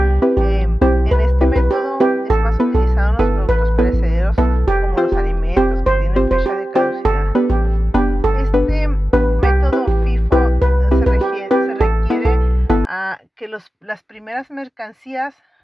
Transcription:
Already playing: C2
0.22 C4 E4 G4 B4
0.37 A1 G4
0.81 B1 C4 E4 G4 C5
1.11 C2 B4
1.41 C4 E4 G4 B4
1.56 B1 B4
1.71 G4
2.00 C4 E4 G4 B4
2.30 A1 A4
2.60 B3 E4 A4 B4
2.74 B1 A4
3.19 G1 B3 E4 A4 B4
3.49 A1 B4
3.78 B3 E4 A4 B4
3.93 A1
4.38 B1 B3 E4 A4 B4
4.67 F1 G4
4.97 C4 F4 G4 C5
5.12 E1 G4
5.56 F1 C4 F4 G4 C5
5.86 G1 C5
6.16 C4 F4 G4 C5
6.31 F1 C5
6.46 G4
6.75 C4 F4 G4 C5
7.05 G1 A4
7.35 B3 D4 G4 B4
7.50 A1 G4
7.94 F1 B3 D4 G4 B4
8.24 G1 A4
8.54 B3 D4 G4 B4
8.69 G1
9.13 A1 B3 D4 G4 B4
9.43 C2 G4
9.72 C4 E4 G4 B4
9.87 A1 G4
10.32 B1 C4 E4 G4 B4
10.62 C2 B4
10.91 C4 E4 G4 B4
11.06 B1 B4
11.21 G4
11.51 C4 E4 G4 B4
11.80 A1 A4
12.10 B3 E4 A4 B4
12.25 B1 A4
12.70 G1 B3 E4 A4 B4

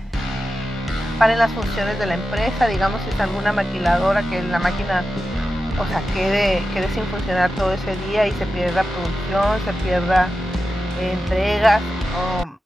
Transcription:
Already playing: C1
0.14 C1 C2, kick, crash
0.88 D#1 D#2, kick, open hi-hat
1.62 C1 C2, kick, snare, open hi-hat
2.37 D#1 D#2, kick, open hi-hat
2.58 snare
2.74 C1 C2, kick
3.11 C1 C2, kick, open hi-hat
3.85 D#1 D#2, kick, open hi-hat
4.59 C1 C2, snare
4.79 kick
5.17 snare
5.33 D#1 D#2, mid tom
5.71 C1 C2, floor tom
5.91 snare
6.07 C1 C2 G2 C3, kick, crash
6.45 D#1, ride
6.82 D#1, ride
7.19 kick, ride
7.56 F1, snare, ride
7.94 ride
8.31 G1, kick, ride
8.67 C2 G2 C3, ride
9.05 F1 F2 C3 F3, kick, ride
9.43 G#1, ride
9.79 G#1, ride
10.16 kick, ride
10.53 A#1, snare, ride
10.91 ride
11.27 C2, kick, ride
11.64 F2 C3 F3, snare, ride
12.00 C1 C2 G2 C3, kick, crash
12.38 D#1, ride

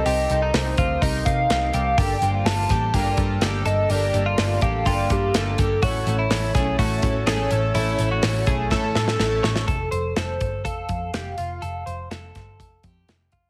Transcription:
Already playing: C4 D#4 G4 A4 A#4 D#5
0.06 C2 C4 D#4 G4 A#4, hi-hat pedal, open hi-hat
0.30 C2 C4 D#4 G4 A4, hi-hat pedal, open hi-hat
0.42 D#4
0.54 C2 C4 D#4 G4 A#4 C5, snare, hi-hat pedal, open hi-hat
0.77 D2 C4 D#4 F4 G4 C5, kick, hi-hat pedal, open hi-hat
1.01 C2 C4 D#4 G4 A#4 D#5, kick, hi-hat pedal, open hi-hat
1.25 C3 C4 D#4 G4 A#4 F5, kick, hi-hat pedal, open hi-hat
1.50 C2 C4 D#4 G4 A#4, snare, hi-hat pedal, open hi-hat
1.73 C2 C4 D#4 G4 A4, hi-hat pedal, open hi-hat
1.97 G1 G2 D3 G3 A#3 D4 G4 A4 G5, kick, hi-hat pedal, open hi-hat
2.22 G1 G3 A#3 D4 G4 A4 C5, hi-hat pedal, open hi-hat
2.35 F4
2.45 G1 G3 A#3 D4 G4 A4 A5, snare, hi-hat pedal, open hi-hat
2.69 A1 G3 A#3 D4 G4 A4, kick, snare, hi-hat pedal, open hi-hat
2.93 G1 G2 D3 G3 A#3 D4 F4 G4 A4 A#4 G5, kick, hi-hat pedal, open hi-hat
3.17 G2 G3 A#3 D4 G4 A4, kick, hi-hat pedal, open hi-hat
3.41 G1 G3 A#3 D4 G4 A4, snare, hi-hat pedal, open hi-hat
3.65 G1 G3 A#3 D4 G4 A4 D#5, hi-hat pedal, open hi-hat
3.89 G1 G2 D3 G3 A#3 D4 G4 A4 A#4 D5, hi-hat pedal, open hi-hat
4.13 G1 G3 A#3 D4 G4 A4, hi-hat pedal, open hi-hat
4.26 F4
4.37 G1 G3 A#3 D4 G4 A4, snare, hi-hat pedal, open hi-hat
4.61 A1 G3 A#3 D4 G4 A4 F5, kick, hi-hat pedal, open hi-hat
4.85 G1 G2 D3 G3 A#3 D4 F4 G4 A4 G5, kick, hi-hat pedal, open hi-hat
5.09 G2 G3 A#3 D4 G4 A4, kick, hi-hat pedal, open hi-hat
5.33 G1 G3 A#3 D4 G4 A4, snare, hi-hat pedal, open hi-hat
5.58 G1 G3 A#3 D4 G4 A4, kick, hi-hat pedal, open hi-hat
5.82 A1 A2 E3 A3 C#4 E4 F#4 A4 C#5, kick, hi-hat pedal, open hi-hat
6.06 A1 A3 C#4 E4 A4, hi-hat pedal, open hi-hat
6.19 E4
6.30 A1 A3 C#4 E4 A4 C#5, snare, hi-hat pedal, open hi-hat
6.54 B1 A3 C#4 E4 G#4 A4 C#5, kick, snare, hi-hat pedal, open hi-hat
6.78 A1 A2 E3 A3 C#4 E4 F#4 A4, kick, hi-hat pedal, open hi-hat
7.02 A2 A3 C#4 E4 A4, kick, hi-hat pedal, open hi-hat
7.26 A1 A3 C#4 E4 G#4 A4, snare, hi-hat pedal, open hi-hat
7.50 A1 A3 C#4 E4 A4, hi-hat pedal, open hi-hat
7.54 A3
7.74 A1 A2 E3 A3 C#4 E4 A4, hi-hat pedal, open hi-hat
7.99 A1 A3 C#4 E4 A4, hi-hat pedal, open hi-hat
8.11 F#4
8.22 A1 A3 C#4 E4 A4, snare, hi-hat pedal, open hi-hat
8.46 B1 A3 C#4 E4 G#4 A4, kick, hi-hat pedal, open hi-hat
8.70 A1 A2 E3 A3 C#4 E4 A4, kick, snare
8.94 A2 A3 C#4 E4 A4, snare
9.08 snare
9.19 A1 A3 C#4 E4 A4, snare
9.43 A1 A3 C#4 E4 A4 C#5, snare
9.56 snare
9.68 F1 A4, kick, closed hi-hat
9.91 F1 C5, closed hi-hat
10.16 F1 A4 C5, snare, closed hi-hat
10.41 G1, kick, closed hi-hat
10.65 F1 A4 F5, kick, closed hi-hat
10.89 F2, kick, closed hi-hat
11.14 F1 G4, snare, closed hi-hat
11.38 F1 F4, closed hi-hat
11.62 F1 A4, closed hi-hat
11.86 F1 C5, closed hi-hat
12.11 F1 A4, snare, closed hi-hat
12.35 G1, kick, snare, closed hi-hat
12.60 F1, kick, closed hi-hat
12.83 F2 G4, kick, closed hi-hat
13.08 F1, snare, closed hi-hat
13.32 F1 F4, kick, closed hi-hat

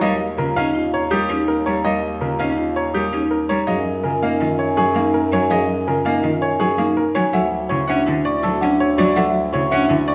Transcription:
0.01 D#2 G3 A#4 D#5 F5
0.37 C#3 F4 A#4 A#5
0.56 C#4 D#4 D#5 F5
0.75 F4
0.93 C#5 A#5
1.11 G3 G4 A#4 D#6
1.29 C#4 D#4
1.48 A#4
1.66 G3 G4 C#5 A#5
1.84 G3 A#4 D#5 F5
2.20 C#3 F4 A#4 A#5
2.39 C#4 D#4 D#5 F5
2.58 F4
2.76 C#5 A#5
2.94 G3 G4 A#4 D#6
3.13 C#4 D#4
3.31 A#4
3.49 G3 G4 C#5 A#5
3.67 F#2 F#3 G#4 D#5 F5
4.04 C#3 F4 A#4 G#5
4.22 A#3 D#4 D#5 F5
4.40 D#3 F4
4.59 C#5 G#5
4.77 F#3 G#4 C#6
4.95 A#3 D#4 F5
5.14 A#4
5.32 F#3 F#4 C#5 G#5
5.50 F#3 G#4 D#5 F5
5.87 C#3 F4 A#4 G#5
6.05 A#3 D#4 D#5 F5
6.23 D#3 F4
6.41 C#5 G#5
6.60 F#3 G#4 C#6
6.78 A#3 D#4 F5
6.97 A#4
7.15 F#3 F#4 C#5 G#5
7.33 D2 F#3 A4 E5 F#5
7.69 C#3 E4 C#5 C#6
7.87 C#4 D4 E5 F#5
8.06 D3 E4
8.25 D5 C#6
8.43 F#3 A4 E6
8.61 C#4 D4 F#5
8.80 C#5
8.98 F#3 F#4 D5 C#6
9.16 F#3 A4 E5 F#5
9.53 C#3 E4 C#5 C#6
9.71 C#4 D4 E5 F#5
9.89 D3 E4
10.08 D5 C#6

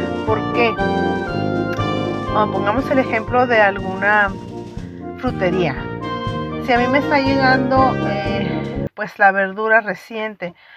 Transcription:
Already playing: F2 A#2 D4 A#4 A#5
0.03 A#3 D4 F4
0.27 A#1 D3 D5 D6, concert bass drum
0.52 D3 A#3 D4 F4 D5 D6, snare
0.76 F2 G3 A#3 G5 G6, concert bass drum, snare
1.03 A#3 D4 F4
1.25 G#1 F3 C4 F5 F6, concert bass drum, crash
1.53 C4 D#4 F4, snare
1.77 G#1 D3 D5 D6, concert bass drum, snare
2.02 C4 D#4 F4
2.26 G#1 C3 G#3 C5 C6, concert bass drum
2.51 C4 D#4 F4, snare
2.77 G#1 D3 F3 D5 D6, concert bass drum, snare
3.00 C3 C4 D#4 F4 C5 C6
3.26 A#1 A#2 G3 A#4 A#5, concert bass drum
3.52 A#3 D#4 G4, snare
3.77 A#1, concert bass drum, snare
4.02 A#3 D#4 G4
4.27 A#1, concert bass drum, snare
4.51 A#3 D4 F4
4.77 F2, concert bass drum, snare
5.00 A#3 D4 F4 F5
5.24 D#2 A#3 G4 G5, concert bass drum, crash
5.49 D#3 A#3 D#4 G#4 G#5, snare
5.75 A#1 A#4 A#5, concert bass drum
6.00 D#3 A#3 D#4 C5 C6, snare
6.27 D#2, concert bass drum, snare
6.49 D#3 A#3 D#4 D5 D6
6.64 snare
6.75 A#1 C4 C5 C6, concert bass drum
7.00 D#3 A#3 D#4 A#4 A#5, snare
7.24 C#2 C#4 A#4 A#5, concert bass drum, crash
7.50 D#3 A#3 D#4 G#4 G#5, snare
7.75 C#2 D#4 G4 G5, concert bass drum
8.00 D#3 A#3 D#4, snare
8.25 C#2 A#3, concert bass drum, snare
8.50 D#3 A#3 D#4
8.63 snare
8.74 C#2 C#4, concert bass drum

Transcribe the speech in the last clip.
¿Por qué? pongamos el ejemplo de alguna frutería. Si a mí me está llegando eh, pues la verdura reciente,